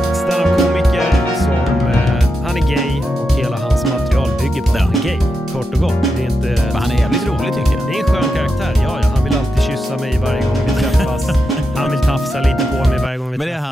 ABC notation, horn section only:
X:1
M:4/4
L:1/16
Q:1/4=110
K:Db
V:1 name="Horn section"
z6 z [EGB] z [EGB] z [EGB] z2 [EGB]2 | z16 | z16 | z16 |
z16 | z16 |]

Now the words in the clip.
standup-komiker som, eh, han är gay och hela hans material bygger på att Ja. han är gay, kort och gott. Det är inte Men han är jävligt så. rolig tycker jag. Det är en skön karaktär, ja ja. Han vill alltid kyssa mig varje gång vi träffas. han vill tafsa lite på mig varje gång vi Men det är träffas.